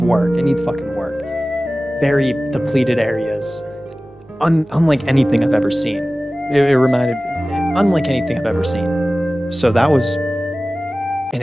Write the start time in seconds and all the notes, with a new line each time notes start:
Already playing: A#3
0.01 D2 A#4
0.40 F#4
0.81 E4 C5
1.23 F#4 E5
1.65 A#3 D5
2.08 D3
2.53 G#1 C5
2.97 G4
3.42 F4
3.85 G4
4.29 G#3
4.73 D#2
4.98 G1 D4
5.05 F4 G4
5.11 A#4 C5
5.94 D5
6.32 F5
6.73 E5
7.12 F5
7.35 F2 D4
7.41 F4 G4
7.48 A4 G5
7.71 F5
7.89 E5
8.28 D5
8.48 F2 A#4
8.53 D4 F4
8.59 G4 A4
8.66 C5
9.65 G2 C4
9.71 F4 A4
9.77 A#4 D5
10.54 E5
10.75 F5
10.93 G5